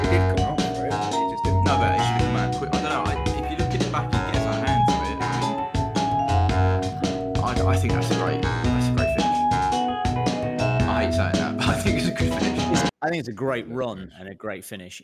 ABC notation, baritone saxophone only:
X:1
M:4/4
L:1/8
Q:"Swing" 1/4=112
K:Bmix
V:1 name="Baritone saxophone" clef=bass
F,, z2 G,, z3 ^A,, | B,, z6 F,, | A,, z2 F,, z3 G,, | F,, z6 E,, |
B,, z2 F,, z3 G,, | E,, z6 D,, |]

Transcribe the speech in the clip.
It did come out for it, but he just didn't. No, but it should have come out quick. I don't know. I, if you look at it back, he gets a hand to it. I mean, Nah. I, I think that's a great. That's a great finish. I hate saying that, but I think it's a good finish. Is I think it's a great run and a great finish.